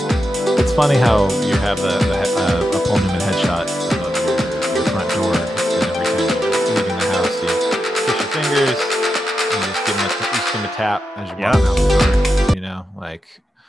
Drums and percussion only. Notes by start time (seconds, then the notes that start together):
0.10 kick, clap, closed hi-hat, ride, tambourine
0.23 closed hi-hat, ride, tambourine
0.34 open hi-hat, ride
0.46 snare, closed hi-hat, tambourine
0.58 kick, snare, clap, closed hi-hat, ride, tambourine
0.71 snare, closed hi-hat, tambourine
0.82 snare, open hi-hat, ride
0.94 snare, closed hi-hat, tambourine
1.06 kick, clap, closed hi-hat, ride, tambourine
1.18 snare, closed hi-hat, tambourine
1.30 open hi-hat, ride
1.42 closed hi-hat, ride, tambourine
1.53 kick, snare, clap, closed hi-hat, ride, tambourine
1.66 closed hi-hat, tambourine
1.77 open hi-hat, ride
1.90 closed hi-hat, tambourine
2.01 kick, clap, closed hi-hat, ride, tambourine
2.14 closed hi-hat, tambourine
2.25 snare, open hi-hat, ride
2.37 snare, closed hi-hat, tambourine
2.48 kick, snare, clap, closed hi-hat, ride, tambourine
2.61 snare, closed hi-hat, tambourine
2.72 open hi-hat, ride
2.85 snare, closed hi-hat, tambourine
2.96 kick, clap, closed hi-hat, ride, tambourine
3.09 closed hi-hat, tambourine
3.20 open hi-hat, ride
3.32 snare, closed hi-hat, tambourine
3.44 kick, snare, clap, closed hi-hat, ride, tambourine
3.56 closed hi-hat, tambourine
3.67 snare, open hi-hat, ride
3.80 closed hi-hat, tambourine
3.91 kick, clap, closed hi-hat, ride, tambourine
4.04 closed hi-hat, ride, tambourine
4.15 clap, open hi-hat, ride
4.28 snare, closed hi-hat, tambourine
4.39 kick, snare, clap, closed hi-hat, ride, tambourine
4.51 snare, closed hi-hat, tambourine
4.62 snare, clap, open hi-hat, ride
4.75 snare, closed hi-hat, tambourine
4.87 kick, clap, closed hi-hat, ride, tambourine
4.99 snare, closed hi-hat, tambourine
5.10 clap, open hi-hat, ride
5.23 closed hi-hat, ride, tambourine
5.34 kick, snare, clap, closed hi-hat, ride, tambourine
5.47 closed hi-hat, tambourine
5.58 clap, open hi-hat, ride
5.70 closed hi-hat, tambourine
5.82 kick, clap, closed hi-hat, ride, tambourine
5.94 closed hi-hat, tambourine
6.06 snare, clap, open hi-hat, ride
6.18 snare, closed hi-hat, tambourine
6.29 kick, snare, clap, closed hi-hat, ride, tambourine
6.42 snare, closed hi-hat, tambourine
6.53 clap, open hi-hat, ride
6.66 snare, closed hi-hat, tambourine
6.77 kick, clap, closed hi-hat, ride, tambourine
6.90 closed hi-hat, tambourine
7.01 clap, open hi-hat, ride
7.13 snare, closed hi-hat, tambourine
7.24 kick, snare, clap, closed hi-hat, ride, tambourine
7.37 closed hi-hat, tambourine
7.48 snare, clap, open hi-hat, ride
7.61 closed hi-hat, tambourine
7.72 kick, clap, closed hi-hat, ride, tambourine
7.85 clap, closed hi-hat, ride, tambourine
7.96 clap, open hi-hat, ride
8.08 snare, clap, closed hi-hat, tambourine
8.20 kick, snare, clap, closed hi-hat, ride, tambourine
8.32 snare, clap, closed hi-hat, tambourine
8.44 snare, clap, open hi-hat, ride
8.56 snare, clap, closed hi-hat, tambourine
8.68 kick, clap, closed hi-hat, ride, tambourine
8.80 snare, clap, closed hi-hat, tambourine
8.91 clap, open hi-hat, ride
9.03 clap, closed hi-hat, ride, tambourine
9.15 kick, snare, clap, closed hi-hat, ride, tambourine
9.28 clap, closed hi-hat, tambourine
9.39 clap, open hi-hat, ride
9.52 clap, closed hi-hat, tambourine
9.63 kick, clap, closed hi-hat, ride, tambourine
9.75 clap, open hi-hat, tambourine
9.86 snare, clap, open hi-hat, ride
9.99 snare, clap, closed hi-hat, tambourine
10.10 kick, snare, clap, closed hi-hat, ride, tambourine
10.23 snare, clap, closed hi-hat, tambourine
10.34 clap, open hi-hat, ride
10.47 snare, clap, closed hi-hat, tambourine
11.18 high tom
11.30 mid tom
11.42 mid tom
11.53 kick, closed hi-hat, crash, ride, tambourine
11.66 closed hi-hat, ride, tambourine
11.77 finger snap, open hi-hat, ride
11.90 snare, closed hi-hat, tambourine
12.01 kick, snare, clap, closed hi-hat, ride
12.14 snare, closed hi-hat, tambourine
12.25 finger snap, snare, open hi-hat, ride
12.37 snare, closed hi-hat, tambourine
12.48 kick, closed hi-hat, ride, tambourine